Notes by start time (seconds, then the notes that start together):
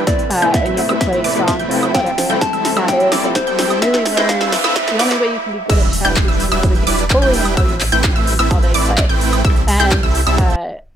Already playing: riser
0.06 A2 C3 A3 B3 C4 E4 A4 B4 D5 E5 E6, kick, snare, closed hi-hat
0.19 closed hi-hat
0.31 open hi-hat
0.42 A2 A3 B3 C4 E4 B4 G5 G6, closed hi-hat
0.54 E5, kick, snare, closed hi-hat
0.66 A3 C4 E4 B4 E5 E6, closed hi-hat
0.77 A2 A3 B3 C4 E4, open hi-hat
0.89 A3 C4 E4 B4 E5 E6, closed hi-hat, high woodblock
1.00 A2 A3 B3 C4 E4 E5, kick, snare, closed hi-hat
1.13 closed hi-hat
1.24 A3 C4 E4 B4 D5 D6, open hi-hat
1.35 A2 A3 B3 C4 E4, closed hi-hat
1.48 E5, kick, snare, closed hi-hat
1.59 A3 C4 E4 B4 G5 G6, closed hi-hat
1.71 C3 A3 B3 C4 E4, open hi-hat
1.83 closed hi-hat, high woodblock
1.94 C3 E3 G3 A3 C4 E4 A4 E5 G5 E6, kick, snare, closed hi-hat
2.06 closed hi-hat
2.18 snare, open hi-hat
2.29 C3 G3 A3 C4 E4 A4 G5 G6, closed hi-hat
2.41 A5, kick, snare, closed hi-hat
2.53 G3 C4 E4 A4 E5 E6, closed hi-hat
2.64 C3 G3 A3 C4 E4, snare, open hi-hat
2.76 G3 C4 E4 A4 E5 E6, closed hi-hat, high woodblock
2.88 C3 G3 A3 C4 E4 G5, kick, snare, closed hi-hat
3.00 closed hi-hat
3.12 G3 C4 E4 A4 D5 D6, snare, open hi-hat
3.23 C3 G3 A3 C4 E4, closed hi-hat
3.35 C5, kick, snare, closed hi-hat
3.47 G3 C4 E4 A4 G5 G6, closed hi-hat
3.58 G3 A3 C4 E4, snare, open hi-hat
3.70 closed hi-hat, high woodblock
3.81 C3 A3 B3 C4 E4 B4 E5 E6, kick, snare, closed hi-hat, noise sweep
3.94 snare, closed hi-hat
4.06 snare, open hi-hat
4.17 C3 A3 B3 C4 E4 B4 G5 G6, snare, closed hi-hat
4.29 F5, kick, snare, closed hi-hat
4.41 A3 C4 E4 B4 E5 E6, snare, closed hi-hat
4.52 C3 A3 B3 C4 E4, snare, open hi-hat
4.64 A3 C4 E4 B4 E5 E6, snare, closed hi-hat, high woodblock
4.75 A3 B3 C4 E4 E5, kick, snare, closed hi-hat
4.88 snare, closed hi-hat
4.99 A3 C4 E4 B4 D5 D6, snare, open hi-hat
5.11 snare, closed hi-hat
5.70 E1 G3 D4 E4 B4 E5 E6, kick, closed hi-hat, crash, impact
5.81 closed hi-hat
5.93 open hi-hat
6.05 E1 G3 D4 E4 B4 G5 G6, closed hi-hat
6.16 kick, clap, closed hi-hat
6.28 E1 G3 D4 E4 B4 E5 E6, closed hi-hat
6.40 open hi-hat
6.52 E1 G3 D4 E4 B4 E5 E6, closed hi-hat, high woodblock
6.63 kick, closed hi-hat
6.75 closed hi-hat
6.87 E1 G3 D4 E4 B4 D5 D6, open hi-hat
6.99 closed hi-hat
7.10 kick, clap, closed hi-hat
7.22 E1 G3 D4 E4 B4 G5 G6, closed hi-hat
7.34 open hi-hat
7.45 closed hi-hat, high woodblock
7.57 A1 A3 C4 E4 B4 E5 E6, kick, closed hi-hat
7.69 closed hi-hat
7.80 clap, open hi-hat
7.92 A1 A3 C4 E4 B4 G5 G6, closed hi-hat
8.04 kick, clap, closed hi-hat
8.16 A1 A3 C4 E4 B4 E5 E6, closed hi-hat
8.27 open hi-hat
8.39 A1 A3 C4 E4 B4 E5 E6, closed hi-hat, high woodblock
8.51 kick, closed hi-hat
8.62 closed hi-hat
8.74 A1 A3 C4 E4 B4 D5 D6, open hi-hat
8.86 closed hi-hat
8.98 kick, clap, closed hi-hat
9.09 A1 A3 C4 E4 B4 G5 G6, closed hi-hat
9.21 open hi-hat
9.33 closed hi-hat, high woodblock
9.45 C2 G3 C4 E4 A4 E5 E6, kick, closed hi-hat
9.56 closed hi-hat
9.68 open hi-hat
9.80 C2 G3 C4 E4 A4 G5 G6, closed hi-hat
9.91 kick, clap, closed hi-hat
10.03 C2 G3 C4 E4 A4 E5 E6, closed hi-hat
10.15 open hi-hat
10.27 C2 G3 C4 E4 A4 E5 E6, closed hi-hat, high woodblock
10.38 kick, closed hi-hat
10.50 closed hi-hat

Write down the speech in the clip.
uh, and you have to play stronger or whatever like that is. And and you really learn the only way you can be good at chess is to know the game fully and know your opponent and how they play. Yeah. and uh,